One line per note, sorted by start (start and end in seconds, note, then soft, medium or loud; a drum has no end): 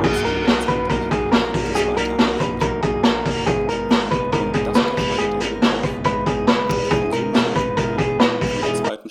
0.04 0.21 B1 loud
0.04 0.25 B2 medium
0.04 0.26 F#3 medium
0.04 0.25 A#3 medium
0.04 0.25 D#4 medium
0.04 0.24 G#4 medium
0.04 kick loud
0.04 crash medium
0.24 0.42 B1 loud
0.24 0.46 A#3 medium
0.24 0.47 D#4 medium
0.24 0.65 A#4 medium
0.24 hi-hat pedal medium
0.24 open hi-hat medium
0.28 0.46 F#3 soft
0.45 0.64 B1 loud
0.45 0.68 B2 medium
0.45 0.68 F#3 medium
0.45 0.67 A#3 medium
0.45 0.67 D#4 medium
0.45 snare loud
0.45 hi-hat pedal medium
0.45 open hi-hat medium
0.68 0.86 A#1 medium
0.68 0.89 F#3 soft
0.68 0.89 A#3 soft
0.68 0.90 D#4 medium
0.68 0.89 B4 medium
0.68 kick medium
0.68 hi-hat pedal medium
0.68 open hi-hat medium
0.89 1.07 B1 loud
0.89 1.11 B2 medium
0.89 1.11 F#3 medium
0.89 1.11 A#3 medium
0.89 1.09 D#4 medium
0.89 1.11 A#4 medium
0.89 kick medium
0.89 hi-hat pedal medium
0.89 open hi-hat medium
1.10 1.29 B1 loud
1.10 1.31 F#3 soft
1.10 1.31 A#3 soft
1.10 1.32 D#4 medium
1.10 1.31 G#4 medium
1.10 kick medium
1.10 hi-hat pedal medium
1.10 open hi-hat medium
1.31 1.50 A#1 medium
1.31 1.53 B2 medium
1.31 1.54 F#3 medium
1.31 1.53 A#3 medium
1.31 1.52 D#4 medium
1.31 1.73 A#4 medium
1.31 snare loud
1.31 hi-hat pedal medium
1.31 open hi-hat medium
1.53 1.71 A#1 medium
1.53 1.74 F#3 soft
1.53 1.75 A#3 medium
1.53 1.75 D#4 soft
1.53 kick loud
1.53 hi-hat pedal medium
1.53 open hi-hat medium
1.75 1.93 B1 loud
1.75 1.97 B2 medium
1.75 1.97 F#3 medium
1.75 1.96 A#3 medium
1.75 1.95 D#4 loud
1.75 1.96 G#4 medium
1.75 hi-hat pedal medium
1.75 open hi-hat medium
1.96 2.14 B1 loud
1.96 2.18 F#3 medium
1.96 2.18 A#3 medium
1.96 2.18 D#4 medium
1.96 2.40 A#4 medium
1.96 hi-hat pedal medium
1.96 open hi-hat medium
2.18 2.36 B1 loud
2.18 2.40 B2 medium
2.18 2.40 F#3 medium
2.18 2.40 A#3 medium
2.18 2.39 D#4 medium
2.18 snare loud
2.18 hi-hat pedal medium
2.18 open hi-hat medium
2.40 2.58 A#1 medium
2.40 2.61 F#3 soft
2.40 2.62 A#3 medium
2.40 2.61 D#4 medium
2.40 2.61 B4 medium
2.40 kick loud
2.40 hi-hat pedal medium
2.40 open hi-hat medium
2.61 2.79 B1 loud
2.61 2.83 B2 medium
2.61 2.83 F#3 medium
2.61 2.83 A#3 medium
2.61 2.83 D#4 medium
2.61 2.82 A#4 medium
2.61 kick medium
2.61 hi-hat pedal medium
2.61 open hi-hat medium
2.82 3.00 B1 loud
2.82 3.04 F#3 soft
2.82 3.05 A#3 medium
2.82 3.05 D#4 medium
2.82 3.03 G#4 medium
2.82 kick loud
2.82 hi-hat pedal medium
2.82 open hi-hat medium
3.03 3.22 A#1 loud
3.03 3.26 B2 medium
3.03 3.26 F#3 medium
3.03 3.25 A#3 medium
3.03 3.24 D#4 medium
3.03 3.44 A#4 medium
3.03 snare loud
3.03 hi-hat pedal medium
3.03 open hi-hat medium
3.25 3.43 F#1 medium
3.25 3.47 F#3 soft
3.25 3.47 A#3 medium
3.25 3.47 D#4 medium
3.25 kick loud
3.25 hi-hat pedal medium
3.25 open hi-hat medium
3.46 3.64 G#1 loud
3.46 3.68 G#2 medium
3.46 3.69 D#3 medium
3.46 3.68 G#3 medium
3.46 3.67 B3 medium
3.46 3.67 D#4 medium
3.46 3.68 G#4 medium
3.46 kick loud
3.46 hi-hat pedal medium
3.46 open hi-hat medium
3.68 3.86 G#1 loud
3.68 3.89 G#3 medium
3.68 3.90 B3 medium
3.68 3.90 D#4 medium
3.68 4.09 A#4 medium
3.68 hi-hat pedal medium
3.68 open hi-hat medium
3.89 4.07 G#1 loud
3.89 4.11 G#2 medium
3.89 4.12 D#3 medium
3.89 4.12 G#3 medium
3.89 4.12 B3 medium
3.89 4.11 D#4 loud
3.89 snare loud
3.89 hi-hat pedal medium
3.89 open hi-hat medium
4.11 4.29 F#1 medium
4.11 4.32 G#3 soft
4.11 4.33 B3 soft
4.11 4.33 D#4 medium
4.11 4.32 B4 medium
4.11 kick medium
4.11 hi-hat pedal medium
4.11 open hi-hat medium
4.32 4.50 G#1 loud
4.32 4.54 D#3 medium
4.32 4.55 G#3 medium
4.32 4.54 B3 medium
4.32 4.53 D#4 medium
4.32 4.54 A#4 medium
4.32 kick medium
4.32 hi-hat pedal medium
4.32 open hi-hat medium
4.53 4.72 G#1 loud
4.53 4.75 G#3 soft
4.53 4.75 B3 soft
4.53 4.76 D#4 medium
4.53 4.75 G#4 medium
4.53 kick medium
4.53 hi-hat pedal medium
4.53 open hi-hat medium
4.75 4.94 F#1 medium
4.75 4.97 G#2 medium
4.75 4.98 D#3 medium
4.75 4.98 G#3 medium
4.75 4.98 B3 medium
4.75 4.96 D#4 loud
4.75 5.16 B4 loud
4.75 snare loud
4.75 hi-hat pedal medium
4.75 open hi-hat medium
4.97 5.15 F#1 medium
4.97 5.18 G#3 soft
4.97 5.18 B3 medium
4.97 5.19 D#4 medium
4.97 kick loud
4.97 hi-hat pedal medium
4.97 open hi-hat medium
5.18 5.37 G#1 loud
5.18 5.40 G#2 medium
5.18 5.41 D#3 medium
5.18 5.40 G#3 medium
5.18 5.40 B3 loud
5.18 5.39 D#4 medium
5.18 5.41 G#4 medium
5.18 hi-hat pedal medium
5.18 open hi-hat medium
5.40 5.58 G#1 loud
5.40 5.61 G#3 soft
5.40 5.62 B3 soft
5.40 5.62 D#4 medium
5.40 5.84 A#4 medium
5.40 hi-hat pedal medium
5.40 open hi-hat medium
5.61 5.80 G#1 loud
5.61 5.83 G#2 medium
5.61 5.84 D#3 medium
5.61 5.84 G#3 medium
5.61 5.83 B3 loud
5.61 5.82 D#4 medium
5.61 snare loud
5.61 hi-hat pedal medium
5.61 open hi-hat medium
5.83 6.01 F#1 medium
5.83 6.03 G#3 soft
5.83 6.04 B3 medium
5.83 6.04 D#4 medium
5.83 6.04 B4 medium
5.83 kick medium
5.83 hi-hat pedal medium
5.83 open hi-hat medium
6.04 6.22 G#1 loud
6.04 6.26 D#3 medium
6.04 6.26 G#3 medium
6.04 6.26 B3 medium
6.04 6.25 D#4 medium
6.04 6.26 B4 medium
6.04 kick medium
6.04 hi-hat pedal medium
6.04 open hi-hat medium
6.26 6.44 G#1 medium
6.26 6.48 G#3 soft
6.26 6.48 B3 medium
6.26 6.48 D#4 medium
6.26 6.48 G#4 medium
6.26 kick loud
6.26 hi-hat pedal medium
6.26 open hi-hat medium
6.47 6.67 F#1 medium
6.47 6.69 G#2 medium
6.47 6.69 D#3 medium
6.47 6.70 G#3 loud
6.47 6.69 B3 medium
6.47 6.68 D#4 medium
6.47 6.88 B4 loud
6.47 snare loud
6.47 hi-hat pedal medium
6.47 open hi-hat medium
6.69 6.87 D#1 medium
6.69 6.90 G#3 soft
6.69 6.90 B3 soft
6.69 6.90 D#4 medium
6.69 kick loud
6.69 hi-hat pedal medium
6.69 open hi-hat medium
6.90 7.09 E1 loud
6.90 7.12 E3 medium
6.90 7.12 G#3 medium
6.90 7.12 B3 medium
6.90 7.11 D#4 medium
6.90 7.12 G#4 medium
6.90 kick loud
6.90 hi-hat pedal medium
6.90 open hi-hat medium
7.12 7.30 E1 loud
7.12 7.33 G#3 soft
7.12 7.33 B3 soft
7.12 7.33 D#4 soft
7.12 7.53 A#4 medium
7.12 hi-hat pedal medium
7.12 open hi-hat medium
7.33 7.52 E1 loud
7.33 7.55 E3 medium
7.33 7.55 G#3 medium
7.33 7.55 B3 medium
7.33 7.55 D#4 medium
7.33 snare loud
7.33 hi-hat pedal medium
7.33 open hi-hat medium
7.56 7.73 D#1 medium
7.56 7.76 G#3 soft
7.56 7.77 B3 soft
7.56 7.77 D#4 medium
7.56 7.77 B4 medium
7.56 kick medium
7.56 hi-hat pedal medium
7.56 open hi-hat medium
7.77 7.95 E1 loud
7.77 7.98 E3 medium
7.77 7.99 G#3 medium
7.77 7.97 B3 medium
7.77 7.96 D#4 medium
7.77 7.98 A#4 medium
7.77 kick medium
7.77 hi-hat pedal medium
7.77 open hi-hat medium
7.97 8.16 E1 loud
7.97 8.18 G#3 soft
7.97 8.19 B3 medium
7.97 8.19 D#4 soft
7.97 8.19 G#4 medium
7.97 kick medium
7.97 hi-hat pedal medium
7.97 open hi-hat medium
8.19 8.38 D#1 medium
8.19 8.41 E3 medium
8.19 8.41 G#3 medium
8.19 8.40 B3 medium
8.19 8.39 D#4 loud
8.19 8.60 B4 loud
8.19 snare loud
8.19 hi-hat pedal medium
8.19 open hi-hat medium
8.40 8.59 D#1 medium
8.40 8.61 G#3 soft
8.40 8.62 B3 soft
8.40 8.62 D#4 medium
8.40 kick loud
8.40 hi-hat pedal medium
8.40 open hi-hat medium
8.62 8.80 E1 loud
8.62 8.84 E3 medium
8.62 8.83 G#3 medium
8.62 8.83 B3 medium
8.62 8.82 D#4 medium
8.62 8.84 G#4 medium
8.62 hi-hat pedal medium
8.62 open hi-hat medium
8.83 8.90 E1 loud
8.83 8.90 G#3 soft
8.83 8.90 B3 medium
8.83 8.90 D#4 medium
8.83 8.90 A#4 medium
8.83 hi-hat pedal medium
8.83 open hi-hat medium